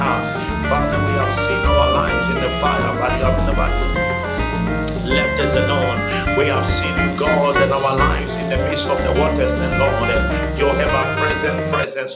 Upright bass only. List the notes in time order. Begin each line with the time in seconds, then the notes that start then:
Already playing: A1
0.48 D2
0.77 A1
0.91 G1
1.64 D2
2.07 C2
2.79 G#1
3.07 F#1
3.22 F1
3.94 F2
4.37 A1
5.10 D2
5.53 G1
6.25 G2
6.68 F2
6.97 F2
7.25 F2
7.54 A#1
7.98 A#1
8.55 F2
8.98 D2
9.71 G1
10.14 C2
10.86 G2
11.29 F2